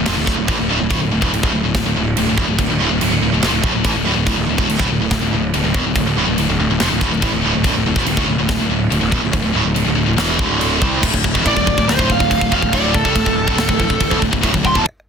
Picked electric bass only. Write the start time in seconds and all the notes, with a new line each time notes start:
0.08 F1
0.18 D1
0.28 D1
0.38 D1
0.48 A1
0.60 D1
0.70 D1
0.82 D1
0.91 D1
1.02 D1
1.12 D1
1.22 E1
1.33 D1
1.43 D1
1.54 D1
1.63 D1
1.75 D1
1.84 D1
1.95 D1
2.17 D1
2.27 D1
2.38 E1
2.48 D1
2.59 D1
2.69 D1
2.80 D1
2.91 D1
3.02 D1
3.11 D1
3.20 D1
3.31 D1
3.41 F1
3.52 D1
3.63 D1
3.74 D1
3.84 A1
3.94 D1
4.06 D1
4.16 D1
4.27 D1
4.38 D1
4.47 D1
4.59 E1
4.68 D1
4.80 D1
4.90 D1
5.01 D1
5.12 D1
5.22 D1
5.32 D1
5.53 D1
5.64 D1
5.75 E1
5.84 D1
5.96 D1
6.05 D1
6.16 D1
6.26 D1
6.37 D1
6.48 D1
6.58 D1
6.69 D1
6.80 F1
6.91 D1
7.02 D1
7.13 D1
7.22 A1
7.34 D1
7.44 D1
7.55 D1
7.65 D1
7.76 D1
7.86 D1
7.96 E1
8.07 D1
8.18 D1
8.28 D1
8.38 D1
8.49 D1
8.59 D1
8.69 D1
8.91 D1
9.02 D1
9.12 E1
9.22 D1
9.33 D1
9.44 D1
9.53 D1
9.65 D1
9.75 D1
9.86 D1
9.96 D1
10.07 D1
10.17 E1
10.39 D1
10.82 C2
11.03 D1
11.14 D1
11.25 D1
11.36 E1
11.46 A1
11.57 D1
11.67 D1
11.78 D1
11.88 D1
12.00 D1
12.10 D1
12.20 D1
12.31 D1
12.41 D1
12.53 E1
12.62 D1
12.73 D1
12.94 D1
13.06 C2
13.16 D1
13.27 D1
13.48 D1
13.58 D1
13.69 D1
13.80 D1
13.90 D1
14.01 D1
14.11 E1
14.22 D1
14.33 D1
14.44 D1
14.54 D1
14.65 D1
14.76 E1